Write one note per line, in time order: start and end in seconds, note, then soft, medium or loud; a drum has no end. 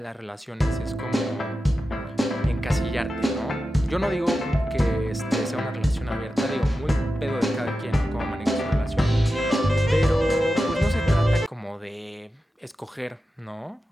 0.60 2.40 A2 medium
0.60 0.76 A2 medium
0.60 2.40 G3 medium
0.60 0.76 G3 medium
0.60 2.40 B3 medium
0.60 0.77 C4 medium
0.60 2.41 C4 medium
0.60 0.77 E4 medium
0.60 2.41 E4 medium
0.60 kick medium
0.60 closed hi-hat medium
0.86 muted clean electric guitar stroke soft
0.99 1.12 G3 soft
0.99 1.12 C4 soft
0.99 1.12 E4 soft
1.12 muted clean electric guitar stroke soft
1.12 snare loud
1.12 closed hi-hat medium
1.26 muted clean electric guitar stroke soft
1.39 1.52 A2 medium
1.39 1.53 G3 medium
1.39 1.52 C4 medium
1.39 1.52 E4 medium
1.53 muted clean electric guitar stroke soft
1.65 kick medium
1.65 closed hi-hat medium
1.78 muted clean electric guitar stroke soft
1.91 2.04 A2 medium
1.91 2.05 G3 medium
1.91 2.04 C4 medium
1.91 2.04 E4 medium
2.05 muted clean electric guitar stroke soft
2.18 snare loud
2.18 closed hi-hat medium
2.31 2.43 A2 soft
2.31 2.43 G3 medium
2.31 2.44 C4 soft
2.31 2.43 E4 medium
2.44 2.70 A2 soft
2.44 2.70 G3 soft
2.44 2.70 B3 soft
2.44 2.70 C4 soft
2.44 2.70 E4 soft
2.44 muted clean electric guitar stroke soft
2.44 kick medium
2.57 muted clean electric guitar stroke soft
2.70 4.75 D2 medium
2.70 2.86 D3 medium
2.70 4.75 F3 medium
2.70 4.76 A3 medium
2.70 2.86 C4 medium
2.70 4.76 C4 medium
2.70 4.76 E4 medium
2.70 2.86 F4 medium
2.70 2.86 A4 medium
2.70 kick medium
2.70 closed hi-hat medium
2.97 muted clean electric guitar stroke soft
3.10 3.22 C4 soft
3.10 3.22 F4 soft
3.10 3.22 A4 medium
3.23 muted clean electric guitar stroke soft
3.23 snare medium
3.23 closed hi-hat medium
3.36 muted clean electric guitar stroke soft
3.50 3.62 D3 medium
3.50 3.62 C4 medium
3.50 3.62 F4 medium
3.50 3.62 A4 medium
3.63 muted clean electric guitar stroke soft
3.74 kick medium
3.74 closed hi-hat medium
3.88 muted clean electric guitar stroke soft
4.02 4.15 D3 medium
4.02 4.14 C4 medium
4.02 4.14 F4 medium
4.02 4.14 A4 medium
4.02 4.26 C5 medium
4.15 muted clean electric guitar stroke soft
4.26 4.52 F5 medium
4.26 snare medium
4.26 closed hi-hat soft
4.41 4.53 D3 soft
4.41 4.53 C4 soft
4.41 4.54 F4 medium
4.41 4.54 A4 medium
4.53 4.78 E5 medium
4.53 muted clean electric guitar stroke soft
4.53 kick medium
4.67 muted clean electric guitar stroke soft
4.78 6.85 A2 medium
4.78 4.95 A2 medium
4.78 6.85 G3 medium
4.78 4.95 G3 medium
4.78 6.85 B3 medium
4.78 6.85 C4 medium
4.78 4.96 C4 medium
4.78 6.85 E4 medium
4.78 4.96 E4 medium
4.78 kick loud
4.78 closed hi-hat medium
5.06 muted clean electric guitar stroke soft
5.20 5.32 G3 soft
5.20 5.32 C4 soft
5.20 5.32 E4 soft
5.31 muted clean electric guitar stroke soft
5.31 snare medium
5.31 closed hi-hat medium
5.45 muted clean electric guitar stroke soft
5.57 5.71 A2 medium
5.57 5.71 G3 medium
5.57 5.71 C4 medium
5.57 5.70 E4 medium
5.71 muted clean electric guitar stroke soft
5.84 kick loud
5.84 closed hi-hat medium
5.97 muted clean electric guitar stroke soft
6.10 6.23 A2 medium
6.10 6.23 G3 medium
6.10 6.23 C4 medium
6.10 6.22 E4 medium
6.23 muted clean electric guitar stroke soft
6.36 snare medium
6.36 closed hi-hat medium
6.49 6.62 A2 soft
6.49 6.62 G3 medium
6.49 6.62 C4 medium
6.49 6.62 E4 medium
6.63 muted clean electric guitar stroke soft
6.63 kick medium
6.63 snare soft
6.76 muted clean electric guitar stroke soft
6.87 7.91 A2 medium
6.87 7.05 A2 medium
6.87 7.91 G3 medium
6.87 7.05 G3 medium
6.87 7.91 B3 medium
6.87 7.92 C4 medium
6.87 7.05 C4 medium
6.87 7.92 E4 medium
6.87 7.05 E4 medium
6.87 kick medium
6.87 closed hi-hat medium
7.16 muted clean electric guitar stroke soft
7.28 7.40 G3 soft
7.28 7.41 C4 soft
7.28 7.41 E4 medium
7.41 muted clean electric guitar stroke soft
7.41 snare loud
7.41 closed hi-hat medium
7.54 muted clean electric guitar stroke soft
7.67 7.80 A2 medium
7.67 7.81 G3 medium
7.67 7.80 C4 medium
7.67 7.80 E4 medium
7.81 muted clean electric guitar stroke soft
7.93 8.96 E2 medium
7.93 8.06 E3 medium
7.93 8.96 G#3 medium
7.93 8.07 G#3 medium
7.93 8.96 B3 medium
7.93 8.06 D4 medium
7.93 8.97 D4 medium
7.93 8.06 G4 medium
7.93 8.97 G4 medium
7.93 kick medium
7.93 closed hi-hat medium
8.07 muted clean electric guitar stroke soft
8.19 8.33 E3 medium
8.19 8.33 G#3 medium
8.19 8.32 D4 medium
8.19 8.32 G4 medium
8.19 8.44 G5 medium
8.33 muted clean electric guitar stroke soft
8.46 8.95 E5 medium
8.46 snare medium
8.46 closed hi-hat soft
8.59 8.72 E3 soft
8.59 8.72 G#3 medium
8.59 8.72 D4 medium
8.59 8.72 G4 medium
8.72 muted clean electric guitar stroke soft
8.72 kick medium
8.86 muted clean electric guitar stroke soft
8.97 9.23 A1 medium
8.97 9.12 A2 medium
8.97 9.12 G3 medium
8.97 11.03 B3 medium
8.97 11.04 C4 medium
8.97 9.12 C4 loud
8.97 11.04 E4 medium
8.97 9.11 E4 loud
8.97 11.04 G4 medium
8.97 kick loud
8.97 crash loud
9.12 muted clean electric guitar stroke soft
9.25 muted clean electric guitar stroke soft
9.25 closed hi-hat medium
9.34 9.54 C5 medium
9.38 9.50 G3 soft
9.38 9.51 C4 soft
9.38 9.51 E4 medium
9.51 9.68 D5 medium
9.51 muted clean electric guitar stroke soft
9.51 snare loud
9.51 closed hi-hat medium
9.64 9.88 G1 medium
9.69 9.86 C5 medium
9.77 muted clean electric guitar stroke soft
9.77 closed hi-hat medium
9.87 10.14 G1 medium
9.87 10.05 C5 medium
9.87 muted clean electric guitar stroke soft
10.03 10.16 A2 medium
10.03 10.16 G3 medium
10.03 10.16 C4 medium
10.03 10.15 E4 medium
10.03 10.23 D5 medium
10.03 kick loud
10.03 closed hi-hat medium
10.16 muted clean electric guitar stroke soft
10.21 10.38 C5 medium
10.29 10.45 A2 medium
10.29 10.45 G3 medium
10.29 10.45 C4 medium
10.29 10.46 E4 medium
10.29 closed hi-hat medium
10.40 10.59 C5 medium
10.55 10.68 A2 medium
10.55 10.68 G3 medium
10.55 10.68 C4 medium
10.55 10.68 E4 medium
10.55 10.74 D5 medium
10.55 snare loud
10.55 closed hi-hat medium
10.69 muted clean electric guitar stroke soft
10.69 muted fingered electric bass stroke soft
10.75 10.91 C5 medium
10.82 10.94 E2 medium
10.82 muted clean electric guitar stroke soft
10.82 kick medium
10.82 closed hi-hat medium
10.92 11.07 G3 soft
10.92 11.07 C4 soft
10.92 11.07 E4 medium
10.92 11.12 C5 medium
11.06 11.32 A1 medium
11.06 11.21 A2 medium
11.06 11.21 G3 medium
11.06 11.46 C4 medium
11.06 11.21 C4 medium
11.06 11.46 E4 medium
11.06 11.20 E4 medium
11.06 11.46 G4 medium
11.06 11.46 B4 medium
11.06 kick loud
11.06 closed hi-hat medium
11.10 11.29 D5 medium
11.21 muted clean electric guitar stroke soft
11.27 11.45 C5 medium
11.35 muted clean electric guitar stroke soft
11.35 closed hi-hat medium